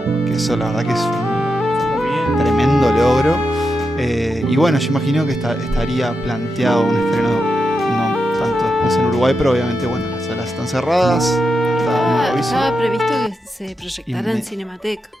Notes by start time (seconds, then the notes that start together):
Already playing: A4 E5
0.04 B2 F3 A3 B3 D4 B4
0.87 F4
1.24 G4
1.61 A4
1.98 B4
2.23 E2 E3 C4 D4 G#4
2.27 D4 G#4
2.34 G#4
4.41 A2 E3 G3 B3 C4 G4 A4
6.61 G3 C4 D4 E4 G4
6.68 A#4
7.41 A4
7.78 G4
8.15 A#4
8.53 A4
8.80 F#2 E3 F#3 E4 A4
8.85 C4 E4
8.91 A4
11.02 B2 B3
11.07 D#4 F#5
11.11 A#4
11.87 A4
12.26 G4
12.62 A#4
12.99 A4